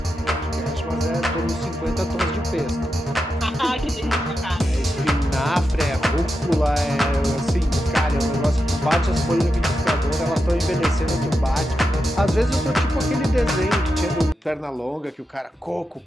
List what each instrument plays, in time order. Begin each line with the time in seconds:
Already playing: string section D#2 D#3 A#3
0.04 acid bass F2, tambourine
0.18 acid bass D#2, tambourine
0.28 acid bass D#2, clap, tambourine
0.42 acid bass D#2, tambourine
0.52 acid bass D#2, tambourine
0.66 acid bass C#3, tambourine
0.76 acid bass D#2, tambourine
0.90 acid bass D#2, tambourine
1.00 acid bass F2, tambourine
1.14 acid bass C#3, tambourine
1.24 acid bass D#2, clap, tambourine
1.38 acid bass D#2, tambourine
1.48 acid bass D#2, tambourine
1.62 acid bass C#3, tambourine
1.73 tambourine
1.86 acid bass D#1, tambourine
1.96 acid bass F2, tambourine
2.10 acid bass D#2, tambourine
2.20 acid bass D#2, clap, tambourine
2.34 acid bass D#2, tambourine
2.44 acid bass D#2, tambourine
2.58 acid bass C#3, tambourine
2.68 acid bass D#2, tambourine
2.82 acid bass D#2, tambourine
2.93 acid bass F2, tambourine
3.06 acid bass C#3, tambourine
3.16 acid bass D#2, clap, tambourine
3.30 acid bass D#2, tambourine
3.41 acid bass D#2, tambourine
3.54 acid bass C#3, tambourine
3.65 tambourine
3.78 acid bass D#1, tambourine
3.88 acid bass C#2, tambourine
4.02 acid bass C#2, tambourine
4.12 acid bass F2, clap, tambourine
4.26 acid bass D#3, tambourine
4.36 acid bass D#2, tambourine
4.50 acid bass D#2, tambourine
4.60 acid bass D#2, string section D#2 D#3 A#3, kick, closed hi-hat, crash, tambourine
4.74 acid bass D#2, closed hi-hat, tambourine
4.84 acid bass F2, open hi-hat, tambourine
4.98 acid bass C#3, tambourine
5.08 acid bass D#2, kick, clap, closed hi-hat, tambourine
5.22 acid bass D#2, closed hi-hat, tambourine
5.32 acid bass D#2, open hi-hat, mid tom, tambourine
5.46 acid bass C#3, closed hi-hat, tambourine
5.56 kick, closed hi-hat, tambourine
5.70 acid bass D#1, closed hi-hat, tambourine
5.80 acid bass F2, clap, open hi-hat, mid tom, tambourine
5.94 acid bass D#2, closed hi-hat, tambourine
6.04 acid bass D#2, kick, clap, closed hi-hat, tambourine
6.18 acid bass D#2, closed hi-hat, tambourine
6.28 acid bass D#2, open hi-hat, tambourine
6.42 acid bass C#3, closed hi-hat, tambourine
6.52 acid bass D#2, kick, closed hi-hat, tambourine
6.66 acid bass D#2, closed hi-hat, tambourine
6.76 acid bass F2, open hi-hat, tambourine
6.90 acid bass C#3, closed hi-hat, tambourine
7.00 acid bass D#2, kick, clap, closed hi-hat, tambourine
7.14 acid bass D#2, closed hi-hat, tambourine
7.24 acid bass D#2, open hi-hat, mid tom, tambourine
7.38 acid bass C#3, closed hi-hat, tambourine
7.48 kick, closed hi-hat, tambourine
7.62 acid bass D#1, closed hi-hat, tambourine
7.72 acid bass F2, open hi-hat, mid tom, tambourine
7.86 acid bass D#2, closed hi-hat, tambourine
7.96 acid bass D#2, kick, clap, closed hi-hat, tambourine
8.10 acid bass D#2, closed hi-hat, mid tom, tambourine
8.20 acid bass D#2, open hi-hat, tambourine
8.34 acid bass C#3, closed hi-hat, mid tom, tambourine
8.44 acid bass D#2, kick, closed hi-hat, tambourine
8.58 acid bass D#2, closed hi-hat, tambourine
8.68 acid bass F2, open hi-hat, tambourine
8.82 acid bass C#3, tambourine
8.92 acid bass D#2, kick, clap, closed hi-hat, tambourine
9.06 acid bass D#2, closed hi-hat, tambourine
9.16 acid bass D#2, open hi-hat, mid tom, tambourine
9.30 acid bass C#3, closed hi-hat, tambourine
9.40 kick, closed hi-hat, tambourine
9.54 acid bass D#1, closed hi-hat, tambourine
9.64 acid bass F2, clap, open hi-hat, mid tom, tambourine
9.78 acid bass D#2, closed hi-hat, tambourine
9.88 acid bass D#2, kick, clap, closed hi-hat, tambourine
10.02 acid bass D#2, closed hi-hat, tambourine
10.12 acid bass D#2, open hi-hat, tambourine
10.26 acid bass C#3, closed hi-hat, tambourine
10.36 acid bass D#2, kick, closed hi-hat, tambourine
10.50 acid bass D#2, closed hi-hat, tambourine
10.60 acid bass F2, open hi-hat, tambourine
10.74 acid bass C#3, closed hi-hat, tambourine
10.84 acid bass D#2, kick, clap, closed hi-hat, tambourine
10.98 acid bass D#2, closed hi-hat, tambourine
11.08 acid bass D#2, open hi-hat, mid tom, tambourine
11.22 acid bass C#3, closed hi-hat, tambourine
11.32 kick, closed hi-hat, tambourine
11.46 acid bass D#1, closed hi-hat, tambourine
11.56 acid bass C#2, open hi-hat, mid tom, tambourine
11.70 acid bass C#2, closed hi-hat, tambourine
11.80 acid bass F2, kick, clap, closed hi-hat, tambourine
11.94 acid bass D#3, closed hi-hat, mid tom, tambourine
12.04 acid bass D#2, open hi-hat, tambourine
12.18 acid bass D#2, closed hi-hat, mid tom, tambourine
12.28 acid bass D#2, string section D#4, kick, closed hi-hat, tambourine
12.42 acid bass D#2, closed hi-hat, tambourine
12.52 acid bass F2, open hi-hat, tambourine
12.66 acid bass C#3, tambourine
12.76 acid bass D#2, kick, clap, closed hi-hat, tambourine
12.90 acid bass D#2, closed hi-hat, tambourine
13.00 acid bass D#2, open hi-hat, mid tom, tambourine
13.14 acid bass C#3, closed hi-hat, tambourine
13.24 acid bass F2, kick, closed hi-hat, tambourine
13.38 acid bass D#1, closed hi-hat, tambourine
13.48 clap, open hi-hat, mid tom, tambourine
13.62 acid bass D#2, closed hi-hat, tambourine
13.72 acid bass D#2, kick, clap, closed hi-hat, tambourine
13.86 acid bass D#2, closed hi-hat, tambourine
13.96 acid bass D#2, open hi-hat, tambourine
14.10 acid bass C#3, closed hi-hat, tambourine
14.20 acid bass D#2, kick, closed hi-hat, tambourine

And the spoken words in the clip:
podcast, mas é, tô nos 50 tons de pesto. Que delícia, cara. É espinafre, é rúcula, é assim, cara, é um negócio que tu bate as folhas no liquidificador, elas estão envelhecendo, tu bate. Às vezes eu tô tipo aquele desenho que tinha do Pernalonga, que o cara, coco,